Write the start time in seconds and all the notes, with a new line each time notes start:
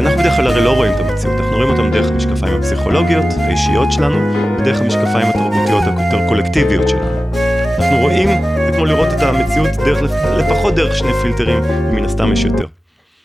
Already playing: C#2
0.01 B3 D#4 F4 C#5
0.17 F5
0.46 G#1 B3 D#4 F4 D#5
0.70 B3 D#4 G#4
0.77 B3 D#4 G#4
0.93 G#1
1.09 B4
1.22 A#3 C4 F#4 C5
1.69 D#2 A#3 C4 F#4
1.91 A#3 C4 F4
1.99 A#3 C4 F#4
2.14 C#2
2.44 B3 D#4 F4 B4
2.61 C#5
2.76 D#5
2.90 F2 B3 D#4 F4 F5
3.13 B3 D#4 F4
3.20 B3 D#4 G#4
3.36 D2 F5
3.52 G#5
3.66 B3 F4 G#4
3.98 B4
4.12 G#2 B3 F4 G#4
4.34 B3 F4 G#4
4.42 B3 F4 A#4
4.58 G#2 C#5
4.74 D5
4.88 C4 F#4 A#4 D#5
5.06 F#5
5.20 F5
5.33 G#2 C4 F#4 A#4 G#5
5.51 A#5
5.56 C4 F#4 C5
5.64 C4 F#4 A#4 G#5
5.80 F2 F#5
5.97 F5
6.10 C4 D#4 A4
6.56 C2 C4 D#4 A4
6.79 C4 D#4 A4
6.86 C4 D#4 A4 A5
7.02 A#1 F5
7.17 D#5
7.32 A#3 C#4 G#4 C#5
7.65 D#5
7.78 F2 C4 C#4 G#4 F5
8.01 C4 C#4 F4
8.09 C4 C#4 G#4
8.24 D#2 F5
8.42 D#5
8.55 C#4 F4 G4 C#5
8.72 C#5
8.87 D#5
9.00 A#1 C#4 F4 G4
9.18 F5
9.23 C#4 F4 G4
9.30 C#4 F4 G4 F5
9.47 G#1 F5
9.64 C#5
9.77 C4 F#4 A#4 C5
9.94 C#5
10.09 D#5
10.23 F1 C4 F#4 A#4
10.40 F5
10.46 C4 D#4 A4
10.53 C4 D#4 A4
10.69 G#1
10.81 C5
10.86 C#5
10.99 C4 F#4 A#4 C5
11.32 A#4
11.46 D#2 C4 F#4 A#4 C5
11.62 C#5
11.68 C#4 F4 G4
11.76 C#4 F4 G4
11.91 G#1
12.22 C3 F#3 A#3
12.54 C4 F#4 G#4 C5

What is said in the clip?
אנחנו בדרך כלל הרי לא רואים את המציאות, אנחנו רואים אותם דרך המשקפיים הפסיכולוגיות, האישיות שלנו, ודרך המשקפיים התרבותיות היותר קולקטיביות שלנו. אנחנו רואים, זה כמו לראות את המציאות דרך, לפחות דרך שני פילטרים, ומן הסתם יש יותר.